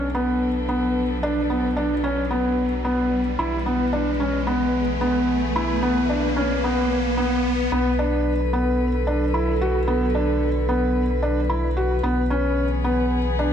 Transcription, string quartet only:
0, 0, Header, 1, 2, 480
1, 0, Start_track
1, 0, Tempo, 540541
1, 1092, Time_signature, 4, 2, 24, 8
1, 12009, End_track
2, 0, Start_track
2, 0, Title_t, "String quartet"
2, 0, Program_c, 0, 48
2, 0, Note_on_c, 0, 54, 71
2, 0, Note_on_c, 0, 59, 84
2, 0, Note_on_c, 0, 62, 71
2, 0, Note_on_c, 0, 69, 72
2, 141, Note_off_c, 0, 59, 0
2, 157, Note_on_c, 0, 71, 85
2, 3011, Note_off_c, 0, 69, 0
2, 3012, Note_on_c, 0, 52, 79
2, 3014, Note_off_c, 0, 54, 0
2, 3400, Note_on_c, 0, 59, 68
2, 3724, Note_off_c, 0, 62, 0
2, 3852, Note_on_c, 0, 68, 73
2, 6852, Note_off_c, 0, 52, 0
2, 6852, Note_off_c, 0, 68, 0
2, 6854, Note_on_c, 0, 54, 79
2, 7028, Note_on_c, 0, 50, 72
2, 7459, Note_off_c, 0, 59, 0
2, 7494, Note_on_c, 0, 69, 95
2, 10688, Note_on_c, 0, 52, 89
2, 10692, Note_off_c, 0, 69, 0
2, 10693, Note_off_c, 0, 54, 0
2, 10941, Note_on_c, 0, 59, 97
2, 10994, Note_on_c, 0, 68, 84
2, 11978, Note_off_c, 0, 50, 0
2, 12009, Note_off_c, 0, 52, 0
2, 12009, Note_off_c, 0, 59, 0
2, 12009, Note_off_c, 0, 68, 0
2, 12009, Note_off_c, 0, 71, 0
2, 12009, End_track
0, 0, End_of_file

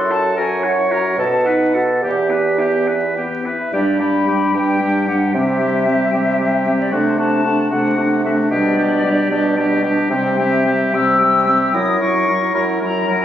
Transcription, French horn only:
0, 0, Header, 1, 2, 480
1, 0, Start_track
1, 0, Tempo, 542986
1, 330, Time_signature, 6, 3, 24, 8
1, 1294, Tempo, 561798
1, 3694, Tempo, 529101
1, 8494, Tempo, 540541
1, 11764, End_track
2, 0, Start_track
2, 0, Title_t, "French horn"
2, 0, Program_c, 0, 60
2, 0, Note_on_c, 0, 64, 36
2, 92, Note_on_c, 0, 66, 34
2, 105, Note_off_c, 0, 64, 0
2, 327, Note_off_c, 0, 66, 0
2, 332, Note_on_c, 0, 66, 36
2, 569, Note_on_c, 0, 64, 33
2, 582, Note_off_c, 0, 66, 0
2, 811, Note_on_c, 0, 66, 29
2, 824, Note_off_c, 0, 64, 0
2, 1042, Note_off_c, 0, 66, 0
2, 1047, Note_on_c, 0, 66, 29
2, 1292, Note_on_c, 0, 63, 29
2, 1305, Note_off_c, 0, 66, 0
2, 1530, Note_on_c, 0, 66, 26
2, 1543, Note_off_c, 0, 63, 0
2, 1774, Note_off_c, 0, 66, 0
2, 1779, Note_on_c, 0, 59, 30
2, 2010, Note_on_c, 0, 64, 26
2, 2023, Note_off_c, 0, 59, 0
2, 2257, Note_on_c, 0, 59, 23
2, 2270, Note_off_c, 0, 64, 0
2, 2503, Note_on_c, 0, 64, 27
2, 2516, Note_off_c, 0, 59, 0
2, 2741, Note_off_c, 0, 64, 0
2, 2746, Note_on_c, 0, 59, 25
2, 2988, Note_on_c, 0, 64, 26
2, 3001, Note_off_c, 0, 59, 0
2, 3224, Note_off_c, 0, 64, 0
2, 3229, Note_on_c, 0, 55, 36
2, 3458, Note_off_c, 0, 55, 0
2, 3462, Note_on_c, 0, 55, 29
2, 3684, Note_off_c, 0, 55, 0
2, 3689, Note_on_c, 0, 55, 30
2, 3928, Note_off_c, 0, 55, 0
2, 3933, Note_on_c, 0, 55, 30
2, 4167, Note_off_c, 0, 55, 0
2, 4173, Note_on_c, 0, 55, 31
2, 4415, Note_off_c, 0, 55, 0
2, 4423, Note_on_c, 0, 55, 31
2, 4654, Note_off_c, 0, 55, 0
2, 4659, Note_on_c, 0, 55, 37
2, 4893, Note_off_c, 0, 55, 0
2, 4900, Note_on_c, 0, 55, 31
2, 5133, Note_off_c, 0, 55, 0
2, 5144, Note_on_c, 0, 55, 32
2, 5376, Note_off_c, 0, 55, 0
2, 5381, Note_on_c, 0, 55, 31
2, 5613, Note_off_c, 0, 55, 0
2, 5619, Note_on_c, 0, 55, 34
2, 5854, Note_off_c, 0, 55, 0
2, 5859, Note_on_c, 0, 55, 34
2, 6092, Note_off_c, 0, 55, 0
2, 6096, Note_on_c, 0, 57, 40
2, 6329, Note_off_c, 0, 57, 0
2, 6337, Note_on_c, 0, 57, 33
2, 6568, Note_off_c, 0, 57, 0
2, 6577, Note_on_c, 0, 57, 33
2, 6806, Note_off_c, 0, 57, 0
2, 6811, Note_on_c, 0, 57, 34
2, 7048, Note_off_c, 0, 57, 0
2, 7054, Note_on_c, 0, 57, 36
2, 7290, Note_off_c, 0, 57, 0
2, 7298, Note_on_c, 0, 57, 34
2, 7531, Note_off_c, 0, 57, 0
2, 7536, Note_on_c, 0, 55, 40
2, 7769, Note_off_c, 0, 55, 0
2, 7778, Note_on_c, 0, 55, 35
2, 8008, Note_off_c, 0, 55, 0
2, 8013, Note_on_c, 0, 55, 37
2, 8250, Note_off_c, 0, 55, 0
2, 8255, Note_on_c, 0, 55, 36
2, 8491, Note_off_c, 0, 55, 0
2, 8502, Note_on_c, 0, 55, 37
2, 8726, Note_off_c, 0, 55, 0
2, 8731, Note_on_c, 0, 55, 42
2, 8965, Note_off_c, 0, 55, 0
2, 8970, Note_on_c, 0, 55, 46
2, 9210, Note_off_c, 0, 55, 0
2, 9217, Note_on_c, 0, 55, 39
2, 9461, Note_off_c, 0, 55, 0
2, 9466, Note_on_c, 0, 55, 40
2, 9707, Note_off_c, 0, 55, 0
2, 9714, Note_on_c, 0, 55, 42
2, 9946, Note_off_c, 0, 55, 0
2, 9952, Note_on_c, 0, 55, 43
2, 10182, Note_off_c, 0, 55, 0
2, 10189, Note_on_c, 0, 55, 42
2, 10414, Note_off_c, 0, 55, 0
2, 10420, Note_on_c, 0, 54, 50
2, 10653, Note_off_c, 0, 54, 0
2, 10658, Note_on_c, 0, 54, 43
2, 10888, Note_off_c, 0, 54, 0
2, 10893, Note_on_c, 0, 54, 42
2, 11128, Note_off_c, 0, 54, 0
2, 11134, Note_on_c, 0, 54, 48
2, 11369, Note_off_c, 0, 54, 0
2, 11378, Note_on_c, 0, 54, 44
2, 11609, Note_off_c, 0, 54, 0
2, 11614, Note_on_c, 0, 54, 44
2, 11764, Note_off_c, 0, 54, 0
2, 11764, End_track
0, 0, End_of_file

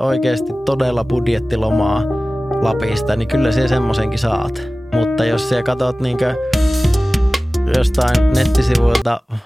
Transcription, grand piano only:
0, 0, Header, 1, 2, 480
1, 0, Start_track
1, 0, Key_signature, -3, "minor"
1, 0, Tempo, 402685
1, 110, Time_signature, 4, 2, 24, 8
1, 10748, End_track
2, 0, Start_track
2, 0, Title_t, "Grand piano"
2, 0, Program_c, 0, 0
2, 107, Note_on_c, 0, 63, 104
2, 453, Note_off_c, 0, 63, 0
2, 477, Note_on_c, 0, 65, 74
2, 563, Note_off_c, 0, 65, 0
2, 591, Note_on_c, 0, 67, 79
2, 1042, Note_off_c, 0, 67, 0
2, 1307, Note_on_c, 0, 65, 79
2, 1985, Note_off_c, 0, 65, 0
2, 2028, Note_on_c, 0, 63, 110
2, 2480, Note_off_c, 0, 63, 0
2, 2507, Note_on_c, 0, 67, 81
2, 2959, Note_off_c, 0, 67, 0
2, 2992, Note_on_c, 0, 67, 94
2, 3173, Note_off_c, 0, 67, 0
2, 3232, Note_on_c, 0, 70, 81
2, 3414, Note_off_c, 0, 70, 0
2, 3466, Note_on_c, 0, 68, 77
2, 3650, Note_off_c, 0, 68, 0
2, 3948, Note_on_c, 0, 63, 106
2, 4294, Note_off_c, 0, 63, 0
2, 4321, Note_on_c, 0, 65, 68
2, 4405, Note_off_c, 0, 65, 0
2, 4431, Note_on_c, 0, 67, 96
2, 4882, Note_off_c, 0, 67, 0
2, 5149, Note_on_c, 0, 65, 75
2, 5826, Note_off_c, 0, 65, 0
2, 5870, Note_on_c, 0, 63, 109
2, 6321, Note_off_c, 0, 63, 0
2, 6350, Note_on_c, 0, 67, 82
2, 7262, Note_off_c, 0, 67, 0
2, 7310, Note_on_c, 0, 67, 72
2, 7492, Note_off_c, 0, 67, 0
2, 7547, Note_on_c, 0, 72, 70
2, 7730, Note_off_c, 0, 72, 0
2, 7787, Note_on_c, 0, 63, 109
2, 8134, Note_off_c, 0, 63, 0
2, 8157, Note_on_c, 0, 65, 81
2, 8243, Note_off_c, 0, 65, 0
2, 8271, Note_on_c, 0, 67, 84
2, 8722, Note_off_c, 0, 67, 0
2, 8988, Note_on_c, 0, 65, 82
2, 9666, Note_off_c, 0, 65, 0
2, 9707, Note_on_c, 0, 63, 112
2, 10159, Note_off_c, 0, 63, 0
2, 10188, Note_on_c, 0, 67, 84
2, 10640, Note_off_c, 0, 67, 0
2, 10673, Note_on_c, 0, 67, 97
2, 10748, Note_off_c, 0, 67, 0
2, 10748, End_track
0, 0, End_of_file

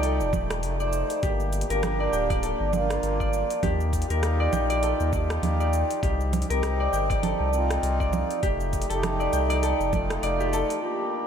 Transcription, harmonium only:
0, 0, Header, 1, 2, 480
1, 0, Start_track
1, 0, Tempo, 600000
1, 984, Time_signature, 4, 2, 24, 8
1, 9014, End_track
2, 0, Start_track
2, 0, Title_t, "Harmonium"
2, 0, Program_c, 0, 20
2, 0, Note_on_c, 0, 57, 105
2, 0, Note_on_c, 0, 63, 89
2, 0, Note_on_c, 0, 67, 114
2, 230, Note_off_c, 0, 57, 0
2, 239, Note_off_c, 0, 63, 0
2, 246, Note_off_c, 0, 67, 0
2, 257, Note_on_c, 0, 57, 69
2, 264, Note_on_c, 0, 63, 65
2, 272, Note_on_c, 0, 67, 83
2, 476, Note_off_c, 0, 57, 0
2, 480, Note_off_c, 0, 63, 0
2, 484, Note_off_c, 0, 67, 0
2, 493, Note_on_c, 0, 57, 84
2, 502, Note_on_c, 0, 63, 74
2, 510, Note_on_c, 0, 65, 92
2, 604, Note_off_c, 0, 57, 0
2, 608, Note_off_c, 0, 63, 0
2, 612, Note_off_c, 0, 65, 0
2, 630, Note_on_c, 0, 57, 73
2, 637, Note_on_c, 0, 63, 68
2, 646, Note_on_c, 0, 72, 87
2, 953, Note_off_c, 0, 57, 0
2, 957, Note_off_c, 0, 63, 0
2, 962, Note_off_c, 0, 72, 0
2, 972, Note_on_c, 0, 58, 69
2, 980, Note_on_c, 0, 62, 67
2, 988, Note_on_c, 0, 67, 76
2, 1323, Note_off_c, 0, 58, 0
2, 1327, Note_off_c, 0, 62, 0
2, 1331, Note_off_c, 0, 67, 0
2, 1343, Note_on_c, 0, 58, 101
2, 1359, Note_on_c, 0, 62, 93
2, 1376, Note_on_c, 0, 67, 108
2, 2150, Note_off_c, 0, 58, 0
2, 2158, Note_off_c, 0, 62, 0
2, 2167, Note_off_c, 0, 67, 0
2, 2167, Note_on_c, 0, 58, 99
2, 2182, Note_on_c, 0, 62, 92
2, 2199, Note_on_c, 0, 65, 113
2, 2871, Note_off_c, 0, 58, 0
2, 2879, Note_off_c, 0, 62, 0
2, 2887, Note_off_c, 0, 65, 0
2, 2892, Note_on_c, 0, 63, 70
2, 2901, Note_on_c, 0, 65, 69
2, 2908, Note_on_c, 0, 67, 78
2, 3243, Note_off_c, 0, 63, 0
2, 3247, Note_off_c, 0, 65, 0
2, 3251, Note_off_c, 0, 67, 0
2, 3266, Note_on_c, 0, 63, 106
2, 3282, Note_on_c, 0, 65, 94
2, 3299, Note_on_c, 0, 67, 107
2, 4072, Note_off_c, 0, 63, 0
2, 4080, Note_off_c, 0, 65, 0
2, 4086, Note_on_c, 0, 63, 102
2, 4088, Note_off_c, 0, 67, 0
2, 4102, Note_on_c, 0, 65, 94
2, 4118, Note_on_c, 0, 67, 108
2, 4791, Note_off_c, 0, 63, 0
2, 4799, Note_off_c, 0, 65, 0
2, 4807, Note_off_c, 0, 67, 0
2, 4814, Note_on_c, 0, 60, 71
2, 4822, Note_on_c, 0, 63, 68
2, 4830, Note_on_c, 0, 67, 81
2, 5164, Note_off_c, 0, 60, 0
2, 5168, Note_off_c, 0, 63, 0
2, 5172, Note_off_c, 0, 67, 0
2, 5186, Note_on_c, 0, 60, 107
2, 5201, Note_on_c, 0, 63, 92
2, 5218, Note_on_c, 0, 67, 104
2, 5992, Note_off_c, 0, 60, 0
2, 5999, Note_off_c, 0, 63, 0
2, 6007, Note_off_c, 0, 67, 0
2, 6009, Note_on_c, 0, 60, 101
2, 6024, Note_on_c, 0, 63, 90
2, 6040, Note_on_c, 0, 65, 112
2, 6712, Note_off_c, 0, 60, 0
2, 6720, Note_off_c, 0, 63, 0
2, 6728, Note_off_c, 0, 65, 0
2, 6734, Note_on_c, 0, 57, 70
2, 6741, Note_on_c, 0, 63, 66
2, 6750, Note_on_c, 0, 67, 81
2, 7084, Note_off_c, 0, 57, 0
2, 7088, Note_off_c, 0, 63, 0
2, 7092, Note_off_c, 0, 67, 0
2, 7105, Note_on_c, 0, 57, 108
2, 7123, Note_on_c, 0, 63, 98
2, 7138, Note_on_c, 0, 67, 118
2, 7911, Note_off_c, 0, 57, 0
2, 7920, Note_off_c, 0, 63, 0
2, 7927, Note_off_c, 0, 67, 0
2, 7927, Note_on_c, 0, 57, 103
2, 7943, Note_on_c, 0, 63, 94
2, 7958, Note_on_c, 0, 65, 109
2, 8631, Note_off_c, 0, 57, 0
2, 8639, Note_off_c, 0, 63, 0
2, 8647, Note_off_c, 0, 65, 0
2, 8647, Note_on_c, 0, 58, 69
2, 8662, Note_on_c, 0, 62, 61
2, 8680, Note_on_c, 0, 67, 78
2, 9014, Note_off_c, 0, 58, 0
2, 9014, Note_off_c, 0, 62, 0
2, 9014, Note_off_c, 0, 67, 0
2, 9014, End_track
0, 0, End_of_file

